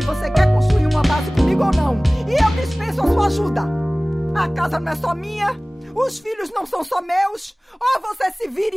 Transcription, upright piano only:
Already playing: F4 D5
0.34 F#4 D#5
1.37 F#3 A#3 C4
3.04 D4 F4 G4
3.10 A#4

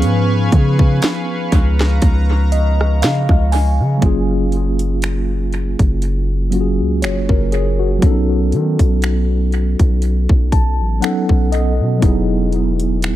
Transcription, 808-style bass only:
0.03 G#2
0.53 C#3
1.53 C#2
2.02 C#2
3.03 C#3
3.29 C#2
3.80 C#3
4.03 F#1
5.80 F#1
6.80 C#2
7.03 F#1
7.29 F#1
8.03 B1
8.53 D#3
8.80 B1
9.80 B1
10.30 B1
10.80 A1
11.30 B1
11.80 B2
12.03 E1
13.03 D#1

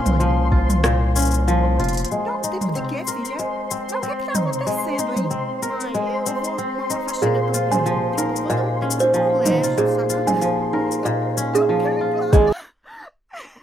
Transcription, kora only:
Already playing: A#2 F3 C#4 F4
0.20 F3
0.52 F4
0.84 A#2
1.16 C#4
1.48 F3
1.80 F4
2.12 G#3
2.44 D#4
2.76 C4
3.08 A#4
3.39 G#3
3.71 C4
4.03 C4
4.35 D#4
4.67 G#3
4.99 D#4
5.31 C4
5.62 A#4
5.94 G#3
6.26 C4
6.58 C4
6.90 D#4
7.22 A#2
7.54 F4
7.86 F3
8.18 A#4
8.50 A#2
8.82 C#4
9.14 F3
9.45 D#4
9.64 F4
9.78 A#2
10.10 F4
10.42 F3
10.73 A#4
11.05 A#2
11.37 C#4
11.69 F3
12.01 F4
12.33 G#3

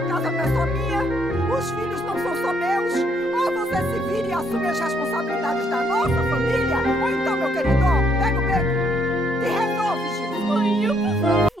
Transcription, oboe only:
0.01 C#5
0.24 E5
0.46 C5
0.68 C#5
0.89 C5
1.10 A#4
1.31 G#4
2.14 A#4
2.95 C5
3.73 C#5
4.53 D#5
5.29 F5
6.07 A#4
6.84 C5
7.64 G4
8.53 F4
11.24 C5

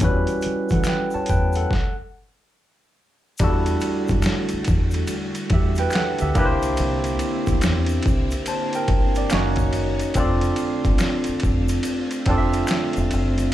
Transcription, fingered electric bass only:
0.02 E2
0.46 muted fingered electric bass stroke
0.72 E3
1.15 muted fingered electric bass stroke
1.31 E2
3.41 E2
4.11 F#2
4.54 muted fingered electric bass stroke
4.69 E2
5.52 E2
6.22 D2
6.37 C2
6.80 C2
7.48 D2
7.65 E2
8.07 C2
8.89 G1
9.33 F#1
10.16 F1
10.86 G1
11.29 muted fingered electric bass stroke
11.45 F1
12.28 F1
12.98 E1
13.13 F#1

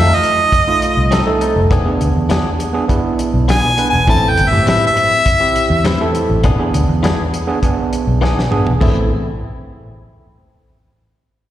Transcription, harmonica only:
Already playing: E5
0.15 D#5
3.50 G#5
3.90 G#5
4.09 A5
4.29 G5
4.49 E5
4.69 E5
4.87 E5

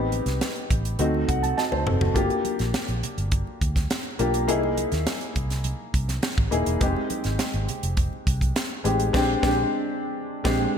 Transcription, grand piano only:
Already playing: B3 C4 D#4 G4
0.99 A3 C4 D#4 F#4
1.28 F#5
1.43 A5
1.57 F#4 D#5 A5
1.72 D#4 C5
1.86 C4 A4
2.00 A3 F#4
2.14 A#3 D4 F4 G4
4.19 A#3 D4 F4 G4
4.48 A#3 D#4 E4 G#4
6.51 A#3 D#4 E4 G#4
6.80 G#3 C4 D#4 G4
8.84 G#3 C4 D#4 G4
9.13 G#3 C4 D4 G4
9.42 G#3 C4 D4 G4
10.44 G#3 C4 D4 G4

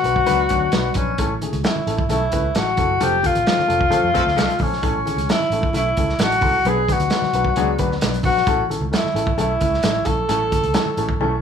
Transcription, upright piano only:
0.05 F#3 B3 D4 B4
0.26 F#3 B3 D4 B4
0.50 F#3 B3 D4 C#5
0.73 F#3 B3 D4 B4
0.96 F#3 B3 D4 B4
1.19 E3 A3 C#4 A4
1.41 E3 A3 C#4 G#4
1.63 E3 A3 C#4 A4
1.87 E3 A3 C#4 A4
2.10 E3 A3 C#4 A4
2.33 E3 A3 C#4 B4
2.55 E3 A3 C#4 A4
2.78 E3 A3 C#4 A4
3.00 F3 A3 C4 A4
3.23 F3 A3 C4 A4
3.46 F3 A3 C4 A4
3.67 F3 A3 C4 A4
3.90 F3 A3 C4 A4
4.14 F3 A3 C4 A4
4.36 F3 A3 C4 A4
4.60 F3 A3 C4 A4
4.82 E3 A3 C#4 A4
5.05 E3 A3 C#4 G#4
5.28 E3 A3 C#4 A4
5.52 E3 A3 C#4 A4
5.74 E3 A3 C#4 E4
5.97 E3 A3 C#4 A4
6.21 E3 A3 C#4 A4
6.43 E3 A3 C#4 A4
6.66 F#3 B3 D4 B4
6.88 F#3 B3 D4 B4
7.11 F#3 B3 D4 B4
7.34 F#3 B3 D4 B4
7.57 F#3 B3 D4 G#4
7.79 F#3 B3 D4 B4
8.02 F#3 B3 D4 B4
8.25 F#3 B3 D4 B4
8.47 E3 A3 C#4 A4
8.70 E3 A3 C#4 A4
8.91 E3 A3 C#4 A4
9.15 E3 A3 C#4 A4
9.37 E3 A3 C#4 A4
9.61 E3 A3 C#4 E4
9.84 E3 A3 C#4 A4
10.06 E3 A3 C#4 A4
10.28 E3 A3 C#4 A4
10.51 E3 A3 C#4 A4
10.74 E3 A3 C#4 A4
10.97 E3 A3 C#4 A4
11.20 E3 A3 C#4 A4

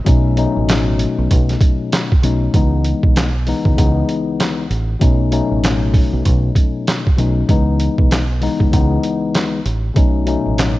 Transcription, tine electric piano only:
0.05 B2 F#3 A3 C#4 D#4
0.36 B2 F#3 A3 C#4 D#4
2.22 B2 F#3 A3 C#4 D#4
2.53 C#2 E3 G#3 B3 D#4
3.46 C#2 E3 G#3 B3 D#4
3.76 C#2 E3 G#3 B3 D#4
4.99 B2 F#3 A3 C#4 D#4
5.31 B2 F#3 A3 C#4 D#4
7.16 B2 F#3 A3 C#4 D#4
7.47 C#2 E3 G#3 B3 D#4
8.40 C#2 E3 G#3 B3 D#4
8.71 C#2 E3 G#3 B3 D#4
9.94 B2 F#3 A3 C#4 D#4
10.26 B2 F#3 A3 C#4 D#4

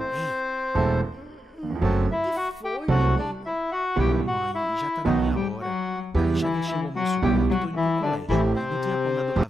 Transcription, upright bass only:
0.75 E1
1.82 F#1
2.88 C2
3.97 B1
5.05 B1
6.14 E2
7.22 B1
8.29 A1
9.36 E1

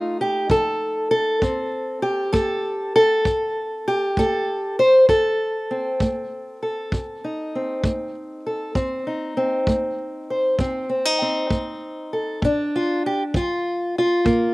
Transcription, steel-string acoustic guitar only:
Already playing: F2 A3 D#4 F4
0.21 G4
0.50 F3 A4
1.11 A4
1.42 F2 C4
2.02 G4
2.33 A3 A4
2.96 A4
3.25 F2
3.88 G4
4.18 A3 A4
4.79 C5
5.09 F2 A4
5.71 C4
6.02 A3
6.63 A4
6.94 F2
7.24 D#4
7.55 C4
7.85 A3
8.46 A4
8.75 F2 C4
9.07 D#4
9.37 C4
9.68 A3
10.30 C5
10.60 F2 C4
10.89 C4
11.05 D#4
11.22 C4
11.50 A3
12.13 A4
12.42 A#2 D4
12.76 F4
13.06 G4
13.34 F3 F4
13.98 F4
14.25 A#2 A#3

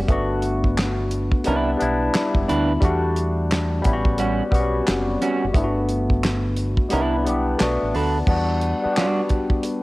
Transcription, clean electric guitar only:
1.47 D4 E4 B4
2.14 muted clean electric guitar stroke
2.48 D4 E4 B4
4.19 G3 C#4 F#4
4.88 muted clean electric guitar stroke
5.21 G3 C#4 F#4
6.92 D4 E4 B4
7.61 muted clean electric guitar stroke
7.95 D4 A4 B4
8.97 G3 D4 F#4

